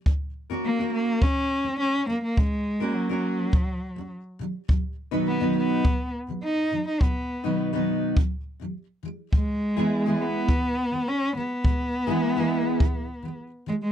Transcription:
<<
  \new Staff \with { instrumentName = "Cello" } { \time 4/4 \key b \major \tempo 4 = 104 r4 ais8 ais8 cis'4 cis'8 ais16 ais16 | gis4 fis2 r4 | r4 b8 b4 r8 dis'8. dis'16 | b4 r2. |
gis4. b4. cis'8 b8~ | b2. r8 gis16 gis16 | }
  \new Staff \with { instrumentName = "Steel-string acoustic guitar" } { \clef bass \time 4/4 \key b \major <ais cis'>8 r16 <ais cis' fis' ais'>8 <ais cis' fis' ais'>8. <ais cis'>8 r16 <ais cis'>8 r16 <ais cis'>8 | <ais cis'>8 r16 <ais cis' fis' ais'>8 <ais cis' fis' ais'>8. <ais cis'>8 r16 <ais cis'>8 r16 <b, dis fis>8 | <b, dis fis>8 r16 <b, dis fis b dis' b'>8 <b, dis fis b dis' b'>8. <b, dis>8 r16 <b, dis fis>8 r16 <b, dis fis>8 | <b, dis fis>8 r16 <b, dis fis b dis' b'>8 <b, dis fis b dis' b'>8. <b, dis fis>8 r16 <b, dis fis>8 r16 <e gis>8 |
<e gis>8 r16 <e gis b e' gis'>8 <e gis b e' gis'>8. <e gis>8 r16 <e gis>8 r16 <e gis>8 | <e gis>8 r16 <e gis b e' gis'>8 <e gis b e' gis'>8. <e gis>8 r16 <e gis>8 r16 <e gis>8 | }
  \new DrumStaff \with { instrumentName = "Drums" } \drummode { \time 4/4 bd4 r4 bd4 r4 | bd4 r4 bd4 r4 | bd4 r4 bd4 r4 | bd4 r4 bd4 r4 |
bd4 r4 bd4 r4 | bd4 r4 bd4 r4 | }
>>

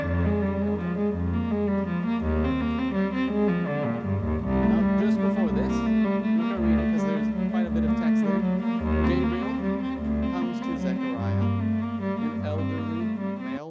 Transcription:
\new Staff \with { instrumentName = "Cello" } { \clef bass \time 6/8 \key c \minor \tempo 4. = 54 f,16 aes16 g16 aes16 f16 aes16 f,16 bes16 aes16 g16 f16 bes16 | ees,16 c'16 bes16 c'16 g16 c'16 aes16 f16 d16 bes,16 g,16 ees,16 | \key g \minor c,16 a16 g16 a16 g16 a16 c,16 bes16 a16 g16 a16 bes16 | d,16 a16 g16 a16 fis16 a16 d,16 bes16 a16 g16 fis16 bes16 |
ees,16 c'16 bes16 c'16 g16 c'16 d,16 c'16 bes16 c'16 fis16 c'16 | g,16 bes16 a16 bes16 g16 bes16 g,16 c'16 bes16 a16 g16 c'16 | }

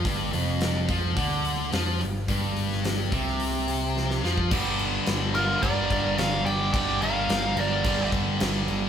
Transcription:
<<
  \new Staff \with { instrumentName = "Lead electric guitar" } { \time 4/4 \key g \minor \tempo 4 = 108 r1 | r1 | r4. bes'8 d''4 f''8 g''8 | g''8 f''4 d''4 r4. | }
  \new Staff \with { instrumentName = "Lead electric guitar" } { \time 4/4 \key g \minor r1 | r1 | r4. f'8 bes'4 bes'8 d''8 | d''8 bes'4 bes'4 r4. | }
  \new Staff \with { instrumentName = "Distorted electric guitar" } { \clef bass \time 4/4 \key g \minor g,8 f,4 f8 d4 f8 g,8 | g,4. c2 f8 | <g, d g>1 | <g, d g>1 | }
  \new Staff \with { instrumentName = "Overdriven electric guitar" } { \clef bass \time 4/4 \key g \minor g,8 f,4 f8 d4 f8 g,8 | g,4. c2 f8 | <g, d g>2 <g, d g>2 | <g, d g>2 <g, d g>2 | }
  \new Staff \with { instrumentName = "Picked electric bass" } { \clef bass \time 4/4 \key g \minor g,,8 f,,4 f,8 d,4 f,8 g,,8 | g,,4. c,2 f,8 | g,,4 g,,4 g,,8 g,,8 g,,8 g,,8 | g,,8 g,,8 g,,8 g,,8 g,,8 g,8 g,,8 g,,8 | }
  \new DrumStaff \with { instrumentName = "Drums" } \drummode { \time 4/4 <hho bd>8 hho8 <hho sn>8 <hho bd>8 <hho bd>8 hho8 <hho sn>8 hho8 | <hho bd>8 hho16 sn16 <hho sn>8 <hho bd>16 sn16 hho8 hho8 sn16 sn16 sn16 bd16 | <cymc bd>8 cymc8 <cymc sn>8 cymc8 <cymc bd>8 <cymc bd>8 <cymc sn>8 cymc8 | <cymc bd>8 cymc8 <cymc sn>8 cymc8 <cymc bd>8 <cymc bd>8 <cymc sn>8 cymc8 | }
>>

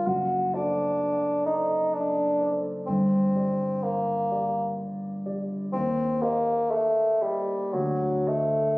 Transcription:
<<
  \new Staff \with { instrumentName = "Grand piano" } { \time 3/4 \key g \minor \tempo 4 = 63 fis,,8 <a' c'' d''>4 <a' c'' d''>4 <a' c'' d''>8 | g,,8 <g' d''>4 <g' d''>4 <g' d''>8 | ees,8 <g' c'' ees''>4 <g' c'' ees''>8 d,8 <a' c'' ees''>8 | }
  \new Staff \with { instrumentName = "Bassoon" } { \time 3/4 \key g \minor fis'8 d'4 ees'8 d'8 r8 | c'4 bes4 r4 | c'8 bes8 a8 g8 fis8 a8 | }
>>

